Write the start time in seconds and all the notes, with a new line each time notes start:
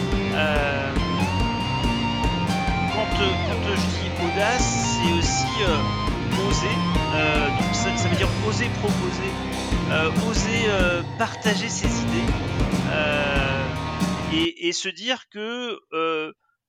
Already playing: C1 C2 G4
0.12 G1 G2 G3, kick
0.32 crash
0.55 D#1 D#2 D#3, kick, crash
0.95 F1 F2 F3, kick, crash
0.99 C6
1.19 F#1 F#2 F#3 A#5, snare, crash
1.40 A#1 A#2 A#3, kick
1.59 C1 C2 C3, crash
1.83 A#1 A#2 A#3, kick, crash
2.23 F1 F2 F3, kick, crash
2.47 D#1 D#2 D#3 G5, snare, crash
2.67 F1 F2 F3 G5, kick
2.87 C1 C2 C3, crash
2.91 F5
3.10 F1 F2 F3, kick, crash
3.52 crash
3.76 snare, crash
4.16 G5, crash
4.39 crash
4.59 A#1 A#2 A#3, kick
4.79 crash
4.84 A#5
5.03 F1 F2, snare, crash
5.23 C2 C3 C4 G5, kick
5.44 C6, crash
5.67 G#1 G#2 G#3 C6, kick, crash
6.07 A#1 A#2 A#3, kick, crash
6.30 B1 B2 B3 C6, snare, crash
6.50 D#2 D#3 D#4, kick, snare
6.71 F1 F2 F3, crash
6.94 D#2 D#3 D#4 A#5, kick, crash
7.19 F5
7.35 A#1 A#2 A#3, kick, crash
7.39 G5
7.58 G#1 G#2 G#3 F5, snare, crash
7.78 A#1 A#2 A#3
7.99 F1 F2 F3, high tom
8.12 snare
8.23 C1 C2 C3, kick, crash
8.64 crash
8.87 snare, crash
9.28 crash
9.52 crash
9.72 F1 F2 F3, kick
9.92 crash
10.15 C1 C2, snare, crash
10.35 G1 G2 G3, kick
10.56 crash
10.80 kick, crash
11.20 crash
11.44 snare, crash
11.84 A#1 A#2 A#3, kick, crash
12.08 crash
12.28 F1 F2 F3, kick
12.48 crash
12.59 C1 C2 C3, kick
12.71 snare, crash
13.12 crash
13.35 D#1 D#2 D#3, kick, crash
13.76 crash
14.00 snare, crash
14.21 snare
14.40 crash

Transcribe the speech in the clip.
Euh, quand, quand je dis audace, c'est aussi euh, oser. donc, ça, veut dire oser proposer, oser partager ses idées et, et, se dire que